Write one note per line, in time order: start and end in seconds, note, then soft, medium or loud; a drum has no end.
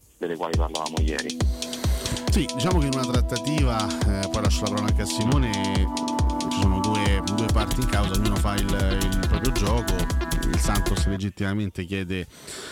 0.54 11.17 E3 medium
0.54 11.17 B3 medium
0.54 4.04 E4 medium
0.54 kick loud
0.54 closed hi-hat medium
0.70 11.17 E4 medium
0.75 closed hi-hat medium
0.86 closed hi-hat medium
0.97 kick loud
0.97 closed hi-hat medium
1.08 11.17 E5 medium
1.08 closed hi-hat soft
1.19 closed hi-hat medium
1.30 closed hi-hat medium
1.40 kick loud
1.40 closed hi-hat medium
1.46 11.17 B5 medium
1.62 closed hi-hat medium
1.73 closed hi-hat medium
1.84 kick loud
1.84 closed hi-hat medium
2.06 closed hi-hat medium
2.17 closed hi-hat medium
2.27 kick loud
2.27 closed hi-hat medium
2.49 closed hi-hat medium
2.60 closed hi-hat medium
2.71 kick loud
2.71 closed hi-hat medium
2.82 closed hi-hat soft
2.93 closed hi-hat medium
3.04 closed hi-hat medium
3.14 kick loud
3.14 closed hi-hat medium
3.36 closed hi-hat medium
3.47 closed hi-hat medium
3.58 kick loud
3.58 closed hi-hat medium
3.80 closed hi-hat medium
3.90 closed hi-hat medium
4.01 7.51 D4 medium
4.01 kick loud
4.01 closed hi-hat medium
4.23 closed hi-hat medium
4.34 closed hi-hat medium
4.45 kick loud
4.45 closed hi-hat medium
4.56 closed hi-hat soft
4.67 closed hi-hat medium
4.77 closed hi-hat soft
4.88 kick loud
4.88 closed hi-hat medium
5.10 closed hi-hat medium
5.21 closed hi-hat medium
5.32 kick loud
5.32 closed hi-hat medium
5.54 closed hi-hat medium
5.64 closed hi-hat medium
5.75 kick loud
5.75 closed hi-hat medium
5.97 closed hi-hat medium
6.08 closed hi-hat soft
6.19 kick loud
6.19 closed hi-hat medium
6.30 closed hi-hat soft
6.41 closed hi-hat medium
6.51 closed hi-hat soft
6.62 kick loud
6.62 closed hi-hat medium
6.84 closed hi-hat medium
6.95 closed hi-hat medium
7.06 kick loud
7.06 closed hi-hat medium
7.27 closed hi-hat medium
7.38 closed hi-hat soft
7.49 10.99 E4 medium
7.49 kick loud
7.49 closed hi-hat medium
7.49 cabasa soft
7.60 7.63 F4 medium
7.71 7.77 E1 medium
7.71 7.75 E3 medium
7.71 closed hi-hat medium
7.71 cabasa medium
7.82 7.88 E1 medium
7.82 closed hi-hat soft
7.82 cabasa medium
7.93 7.95 F4 medium
7.93 kick loud
7.93 closed hi-hat medium
7.93 cabasa soft
8.04 8.08 E3 medium
8.04 closed hi-hat soft
8.14 8.20 E1 medium
8.14 closed hi-hat medium
8.14 cabasa medium
8.25 8.31 E1 medium
8.25 8.28 F4 medium
8.25 closed hi-hat soft
8.25 cabasa soft
8.36 8.40 E3 medium
8.36 kick loud
8.36 closed hi-hat medium
8.36 cabasa soft
8.58 8.64 E1 medium
8.58 8.60 F4 medium
8.58 closed hi-hat medium
8.58 cabasa medium
8.69 8.75 E1 medium
8.69 8.73 E3 medium
8.69 closed hi-hat soft
8.69 cabasa medium
8.80 kick loud
8.80 closed hi-hat medium
8.80 cabasa soft
8.90 8.96 E1 medium
8.90 8.93 F4 medium
9.01 9.07 E1 medium
9.01 9.06 E3 medium
9.01 closed hi-hat medium
9.01 cabasa medium
9.12 9.18 E1 medium
9.12 closed hi-hat medium
9.12 cabasa medium
9.23 9.26 F4 medium
9.23 kick loud
9.23 closed hi-hat medium
9.23 cabasa soft
9.34 9.38 E3 medium
9.45 9.51 E1 loud
9.45 closed hi-hat medium
9.45 cabasa medium
9.56 9.62 E1 medium
9.56 9.58 F4 medium
9.56 closed hi-hat medium
9.56 cabasa soft
9.67 9.71 E3 medium
9.67 kick loud
9.67 closed hi-hat medium
9.67 cabasa soft
9.77 closed hi-hat soft
9.88 9.94 E1 medium
9.88 9.91 F4 medium
9.88 closed hi-hat medium
9.88 cabasa medium
9.99 10.05 E1 medium
9.99 10.03 E3 medium
9.99 closed hi-hat medium
9.99 cabasa soft
10.10 kick loud
10.10 closed hi-hat medium
10.10 cabasa soft
10.21 10.23 F4 medium
10.31 10.38 E1 medium
10.31 10.36 E3 medium
10.31 closed hi-hat medium
10.31 cabasa medium
10.42 10.49 E1 medium
10.42 closed hi-hat medium
10.42 cabasa medium
10.54 10.56 F4 medium
10.54 kick loud
10.54 closed hi-hat medium
10.54 cabasa soft
10.64 10.70 E1 medium
10.64 10.69 E3 medium
10.75 10.81 E1 medium
10.75 closed hi-hat medium
10.75 cabasa medium
10.86 10.92 E1 medium
10.86 10.89 F4 medium
10.86 closed hi-hat medium
10.86 cabasa soft
10.97 11.01 E3 medium
10.97 kick loud
10.97 closed hi-hat medium
10.97 riser medium
10.97 cabasa soft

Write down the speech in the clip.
delle quali parlavamo ieri. Sì, diciamo che in una trattativa, eh, poi lascio la parola anche a Simone, ci sono due, due parti in causa, ognuno fa il, il proprio gioco, il Santos legittimamente chiede